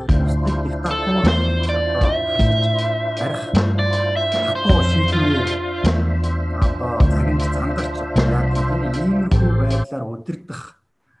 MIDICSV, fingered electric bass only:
0, 0, Header, 1, 2, 480
1, 0, Start_track
1, 0, Tempo, 768738
1, 56, Time_signature, 12, 3, 24, 8
1, 6150, End_track
2, 0, Start_track
2, 0, Title_t, "Fingered electric bass"
2, 0, Program_c, 0, 33
2, 53, Note_on_c, 0, 38, 71
2, 753, Note_off_c, 0, 38, 0
2, 769, Note_on_c, 0, 40, 71
2, 1471, Note_off_c, 0, 40, 0
2, 1493, Note_on_c, 0, 45, 76
2, 2193, Note_off_c, 0, 45, 0
2, 2206, Note_on_c, 0, 43, 76
2, 2909, Note_off_c, 0, 43, 0
2, 2932, Note_on_c, 0, 41, 81
2, 3632, Note_off_c, 0, 41, 0
2, 3646, Note_on_c, 0, 40, 79
2, 4349, Note_off_c, 0, 40, 0
2, 4374, Note_on_c, 0, 38, 69
2, 5073, Note_off_c, 0, 38, 0
2, 5092, Note_on_c, 0, 36, 81
2, 5792, Note_off_c, 0, 36, 0
2, 5820, Note_on_c, 0, 33, 80
2, 6150, Note_off_c, 0, 33, 0
2, 6150, End_track
0, 0, End_of_file